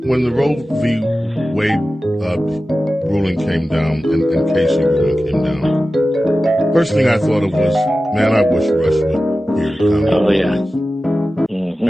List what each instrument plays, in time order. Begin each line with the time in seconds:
0.03 upright piano D#2, marimba G4
0.31 marimba B4
0.35 upright piano D#3 G3 A#3 C#4, marimba A#4
0.69 upright piano D#3 G3 A#3 C#4, marimba D#5
1.02 upright piano A#2, marimba C#5
1.35 upright piano D#3 G3 A#3 C#4, marimba D#5
1.69 upright piano D#3 G3 A#3 C#4, marimba G5
2.02 upright piano G#2, marimba G#4
2.34 upright piano D#3 G#3 B3 D#4, marimba G#4
2.69 upright piano D#3 G#3 B3 D#4, marimba C#5
2.87 marimba C#5
3.02 upright piano D#2, marimba B4
3.36 upright piano D#3 G#3 B3 D#4
3.70 upright piano D#3 G#3 B3 D#4
4.03 upright piano C#3, marimba E4 G#4
4.20 marimba G#4 B4
4.34 upright piano E3 G#3 C#4 D#4, marimba G#4 C#5
4.50 marimba D#5
4.55 marimba B4
4.65 upright piano E3 G#3 C#4, marimba C#5
4.70 upright piano D#4, marimba G#4
4.82 marimba G#4 B4
4.97 upright piano D#2, marimba F#4 A4
5.32 upright piano D#3 F#3 A3 D#4
5.62 upright piano D#3 F#3 A3 D#4
5.94 upright piano C#3, marimba G#4 B4
6.14 marimba A4 C#5
6.24 upright piano E3 G#3 C#4 D#4, marimba G#4 D#5
6.44 marimba C#5 E5
6.57 upright piano E3 G#3 C#4 D#4, marimba G#4 D#5
6.89 upright piano G#2, marimba G#4 C5
7.21 upright piano D#3 G#3 C4 D#4
7.52 upright piano D#3 G#3 C4 D#4, marimba D#5
7.57 marimba C5
7.75 marimba D#5 F#5
7.86 upright piano C#3, marimba E5 G#5
8.05 marimba D#5 F#5
8.19 upright piano G#3 B3 C#4 E4, marimba C#5 E5
8.36 marimba B4 D#5
8.49 upright piano G#3 B3 C#4 E4, marimba G#4 C#5
8.68 marimba G#4 B4
8.84 upright piano D#2, marimba G4 A#4
9.01 marimba A#4 C#5
9.13 upright piano G3 A#3 C#4 D#4, marimba A#4 D#5
9.48 upright piano G3 A#3 C#4 D#4
9.79 upright piano G#2, marimba D#4 G#4
10.00 marimba A4 C#5
10.11 upright piano F#3 G#3 C4 D#4, marimba C5 D#5
10.42 upright piano F#3 G#3 C4 D#4
10.73 upright piano C#3
11.04 upright piano E3 G#3 C#4 E4
11.37 upright piano E3 G#3 C#4 E4